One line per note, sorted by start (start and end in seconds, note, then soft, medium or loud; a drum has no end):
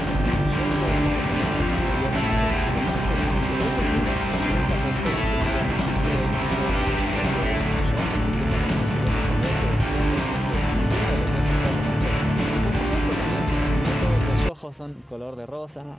0.00 1.74 G4 medium
0.00 1.74 D5 medium
0.00 1.75 G5 medium
0.04 0.22 G1 medium
0.04 0.21 G2 medium
0.04 0.21 D3 medium
0.15 kick medium
0.23 0.32 A#1 medium
0.23 0.33 A#2 medium
0.23 0.34 F3 loud
0.33 0.49 G1 medium
0.33 0.48 G2 medium
0.33 0.48 D3 medium
0.33 kick loud
0.33 crash medium
0.50 0.84 G1 loud
0.50 0.87 G2 loud
0.50 0.86 D3 medium
0.50 0.87 G3 loud
0.70 snare loud
0.70 crash medium
0.87 1.04 D2 medium
0.87 1.05 D3 medium
0.87 1.04 A3 medium
0.87 1.05 D4 loud
0.87 kick medium
1.04 1.13 G2 medium
1.04 1.14 G3 medium
1.04 1.14 D4 medium
1.04 kick loud
1.04 crash medium
1.13 1.23 D2 loud
1.13 1.22 D3 loud
1.13 1.23 A3 loud
1.23 1.31 F1 loud
1.23 1.32 F2 medium
1.23 1.32 C3 loud
1.32 1.40 D2 medium
1.32 1.40 D3 loud
1.32 1.42 A3 loud
1.41 1.58 G1 medium
1.41 1.59 G2 medium
1.41 1.59 D3 loud
1.41 1.60 G3 loud
1.41 snare loud
1.41 crash medium
1.59 1.77 F2 loud
1.59 1.77 F3 medium
1.59 1.78 C4 medium
1.59 1.78 F4 medium
1.59 kick medium
1.76 2.02 C2 medium
1.76 2.03 C3 medium
1.76 2.04 G3 loud
1.76 2.05 C4 loud
1.76 2.14 G4 medium
1.76 2.14 C5 medium
1.76 2.15 G5 medium
1.76 kick loud
1.76 crash medium
2.03 2.13 C2 medium
2.03 2.14 C3 medium
2.03 2.14 G3 medium
2.12 2.48 A2 medium
2.12 2.49 A3 medium
2.12 2.49 E4 medium
2.12 2.50 A4 medium
2.12 2.50 A4 loud
2.12 2.51 E5 medium
2.12 2.51 A5 medium
2.12 snare loud
2.12 crash medium
2.32 kick medium
2.48 2.66 E2 medium
2.48 2.67 E3 medium
2.48 2.68 B3 medium
2.48 2.68 E4 medium
2.48 5.00 G4 medium
2.48 5.01 C5 medium
2.48 kick loud
2.48 crash medium
2.53 5.02 G5 medium
2.66 2.76 C2 medium
2.66 2.75 C3 medium
2.66 2.76 G3 medium
2.76 2.85 C2 loud
2.76 2.85 C3 medium
2.76 2.86 G3 loud
2.85 muted picked electric bass stroke soft
2.85 muted distorted electric guitar stroke medium
2.85 snare loud
2.85 crash medium
2.95 3.12 C2 medium
2.95 3.10 C3 medium
2.95 3.11 G3 medium
3.05 kick medium
3.13 3.22 D2 medium
3.13 3.23 D3 medium
3.13 3.23 A3 loud
3.23 3.40 C2 medium
3.23 3.38 C3 medium
3.23 3.39 G3 medium
3.23 kick loud
3.23 crash medium
3.40 3.75 C2 loud
3.40 3.77 C3 medium
3.40 3.77 G3 loud
3.40 3.78 C4 loud
3.60 snare loud
3.60 crash medium
3.78 3.95 D2 loud
3.78 3.96 D3 medium
3.78 3.96 A3 loud
3.78 3.96 D4 medium
3.78 kick medium
3.96 muted distorted electric guitar stroke medium
3.96 muted picked electric bass stroke soft
3.96 kick loud
3.96 crash medium
4.03 4.38 C2 loud
4.03 4.41 C3 medium
4.03 4.40 G3 loud
4.03 4.40 C4 loud
4.33 snare loud
4.33 crash medium
4.39 4.49 G2 medium
4.39 4.50 G3 medium
4.39 4.50 D4 loud
4.50 4.67 C2 medium
4.50 4.65 C3 medium
4.50 4.66 G3 medium
4.50 kick medium
4.69 4.94 C2 loud
4.69 4.95 C3 loud
4.69 4.96 G3 loud
4.69 4.96 C4 loud
4.69 kick loud
4.69 crash medium
4.95 5.04 C2 medium
4.95 5.05 C3 medium
4.95 5.06 G3 medium
5.04 5.38 A2 loud
5.04 5.41 A3 medium
5.04 5.41 E4 loud
5.04 5.42 A4 medium
5.04 5.42 A4 loud
5.04 5.42 E5 medium
5.04 5.42 A5 medium
5.04 snare loud
5.04 crash medium
5.23 kick medium
5.40 5.58 E2 medium
5.40 5.59 E3 medium
5.40 5.60 B3 medium
5.40 5.60 E4 loud
5.40 7.55 G4 medium
5.40 7.55 C5 medium
5.40 7.56 G5 medium
5.40 kick loud
5.40 crash medium
5.59 5.67 C2 medium
5.59 5.67 C3 medium
5.59 5.69 G3 medium
5.68 5.77 C2 loud
5.68 5.77 C3 loud
5.68 5.78 G3 loud
5.78 muted picked electric bass stroke soft
5.78 muted distorted electric guitar stroke medium
5.78 snare loud
5.78 crash medium
5.85 6.03 C2 medium
5.85 6.01 C3 medium
5.85 6.02 G3 medium
5.96 kick medium
6.04 6.13 D2 medium
6.04 6.13 D3 medium
6.04 6.14 A3 loud
6.13 6.31 C2 medium
6.13 6.29 C3 medium
6.13 6.29 G3 medium
6.13 kick loud
6.13 crash medium
6.32 6.67 C2 loud
6.32 6.68 C3 medium
6.32 6.68 G3 medium
6.32 6.69 C4 loud
6.50 snare loud
6.50 crash medium
6.68 6.85 G2 loud
6.68 6.87 G3 medium
6.68 6.88 D4 medium
6.68 6.88 G4 loud
6.68 kick medium
6.87 6.94 C3 medium
6.87 6.95 C4 medium
6.87 6.96 G4 medium
6.87 kick loud
6.87 crash medium
6.95 7.04 G2 loud
6.95 7.05 G3 medium
6.95 7.05 D4 loud
7.05 7.13 A1 medium
7.05 7.13 A2 medium
7.05 7.14 E3 loud
7.13 7.21 G2 medium
7.13 7.23 G3 loud
7.13 7.23 D4 loud
7.22 7.40 C2 loud
7.22 7.41 C3 loud
7.22 7.42 G3 medium
7.22 7.41 C4 loud
7.22 snare loud
7.22 crash medium
7.41 7.59 A2 loud
7.41 7.59 A3 medium
7.41 7.60 E4 medium
7.41 7.60 A4 loud
7.41 kick medium
7.57 7.73 D1 medium
7.57 7.76 D2 medium
7.57 7.77 A2 loud
7.57 7.77 D3 loud
7.57 9.74 A4 medium
7.57 9.75 D5 medium
7.57 9.76 F#5 medium
7.57 kick loud
7.57 ride medium
7.77 7.92 D1 loud
7.77 7.94 D2 medium
7.77 7.94 A2 medium
7.77 kick medium
7.77 ride medium
7.96 8.10 D1 medium
7.96 8.13 D2 medium
7.96 8.14 A2 medium
7.96 8.14 D3 medium
7.96 snare loud
7.96 ride medium
8.15 8.28 D1 medium
8.15 8.31 D2 medium
8.15 8.31 A2 medium
8.15 kick medium
8.15 ride medium
8.33 8.59 D2 medium
8.33 8.50 D2 medium
8.33 8.50 A2 medium
8.33 kick loud
8.33 ride medium
8.51 8.68 D2 medium
8.51 8.69 A2 medium
8.51 8.69 D3 medium
8.51 kick medium
8.51 ride medium
8.69 8.82 F#1 medium
8.69 8.87 D2 medium
8.69 8.87 A2 medium
8.69 snare loud
8.69 ride loud
8.87 9.00 D1 medium
8.87 9.05 D2 medium
8.87 9.05 A2 medium
8.87 ride medium
9.06 9.20 D1 loud
9.06 9.23 D2 medium
9.06 9.24 A2 medium
9.06 9.24 D3 medium
9.06 kick loud
9.06 ride medium
9.25 9.38 D1 medium
9.25 9.41 D2 medium
9.25 9.42 A2 medium
9.25 kick medium
9.25 ride medium
9.43 9.56 D1 medium
9.43 9.60 D2 medium
9.43 9.61 A2 loud
9.43 9.61 D3 medium
9.43 snare loud
9.43 ride loud
9.61 9.74 A1 medium
9.61 9.79 D2 medium
9.61 9.79 A2 medium
9.61 kick medium
9.61 ride medium
9.78 9.93 G1 medium
9.78 9.97 G2 medium
9.78 9.97 D3 loud
9.78 9.98 G3 medium
9.78 10.14 G4 medium
9.78 10.17 D5 medium
9.78 10.17 G5 medium
9.78 kick loud
9.78 ride medium
9.99 10.11 D2 medium
9.99 10.15 G2 medium
9.99 10.15 D3 medium
9.99 10.15 G3 medium
9.99 kick medium
9.99 ride medium
10.15 10.29 C2 loud
10.15 10.33 C3 medium
10.15 10.33 G3 medium
10.15 10.34 C4 loud
10.15 10.53 G4 medium
10.15 10.53 C5 medium
10.15 10.54 G5 medium
10.15 snare loud
10.15 ride medium
10.34 10.48 C2 medium
10.34 10.51 C3 medium
10.34 10.52 G3 medium
10.34 ride medium
10.50 10.66 D1 loud
10.50 10.71 D2 medium
10.50 12.68 A4 medium
10.50 12.69 D5 medium
10.50 12.69 F#5 medium
10.50 kick loud
10.50 ride medium
10.54 10.71 A2 loud
10.54 10.71 D3 loud
10.72 10.85 D1 medium
10.72 10.89 D2 medium
10.72 10.88 A2 medium
10.72 kick medium
10.72 ride medium
10.83 snare soft
10.90 11.03 D1 medium
10.90 11.08 D2 medium
10.90 11.08 A2 medium
10.90 11.09 D3 loud
10.90 snare loud
10.90 ride medium
11.08 11.22 D1 medium
11.08 11.26 D2 medium
11.08 11.26 A2 medium
11.08 kick medium
11.08 ride medium
11.27 11.53 D2 medium
11.27 11.44 D2 medium
11.27 11.44 A2 medium
11.27 kick loud
11.27 ride medium
11.46 11.63 D2 medium
11.46 11.63 A2 medium
11.46 11.64 D3 loud
11.46 kick medium
11.46 ride medium
11.63 11.76 F#1 loud
11.63 11.81 D2 medium
11.63 11.81 A2 medium
11.63 snare loud
11.63 ride medium
11.82 11.95 D1 medium
11.82 11.99 D2 medium
11.82 12.00 A2 medium
11.82 ride medium
12.01 12.14 D1 loud
12.01 12.18 D2 medium
12.01 12.19 A2 loud
12.01 12.19 D3 loud
12.01 kick loud
12.01 ride medium
12.18 12.31 D1 loud
12.18 12.36 D2 medium
12.18 12.36 A2 medium
12.18 ride medium
12.36 12.49 D1 loud
12.36 12.54 D2 medium
12.36 12.55 A2 medium
12.36 12.55 D3 loud
12.36 snare loud
12.36 ride medium
12.55 12.69 D1 loud
12.55 12.72 D2 medium
12.55 12.72 A2 medium
12.55 kick medium
12.55 ride medium
12.72 12.87 G1 medium
12.72 12.90 G2 medium
12.72 12.91 D3 medium
12.72 12.91 G3 loud
12.72 13.11 G4 medium
12.72 13.11 D5 medium
12.72 13.11 G5 medium
12.72 kick loud
12.72 ride medium
12.92 13.05 G#1 medium
12.92 13.09 G2 medium
12.92 13.10 D3 medium
12.92 13.10 G3 medium
12.92 kick medium
12.92 ride medium
13.10 13.24 A1 medium
13.10 13.28 A2 medium
13.10 13.28 E3 medium
13.10 13.28 A3 medium
13.10 13.47 A4 medium
13.10 13.48 E5 medium
13.10 13.48 A5 medium
13.10 snare loud
13.10 ride loud
13.27 13.41 D2 medium
13.27 13.46 A2 medium
13.27 13.46 E3 medium
13.27 ride medium
13.47 13.60 D1 medium
13.47 13.65 D2 medium
13.47 13.65 A2 medium
13.47 13.66 D3 loud
13.47 14.49 A4 medium
13.47 14.49 D5 medium
13.47 14.49 F#5 medium
13.47 kick loud
13.47 ride medium
13.65 13.79 D1 medium
13.65 13.82 D2 medium
13.65 13.83 A2 medium
13.65 kick medium
13.65 ride medium
13.83 13.96 D1 medium
13.83 14.01 D2 medium
13.83 14.02 A2 medium
13.83 14.02 D3 medium
13.83 snare loud
13.83 ride medium
14.03 14.16 D1 medium
14.03 14.19 D2 medium
14.03 14.19 A2 medium
14.03 kick medium
14.03 ride medium
14.21 14.47 D2 medium
14.21 14.38 D2 medium
14.21 14.37 A2 medium
14.21 kick loud
14.21 ride medium
14.39 14.49 D2 medium
14.39 14.49 A2 medium
14.39 14.49 D3 medium
14.39 kick medium
14.39 ride medium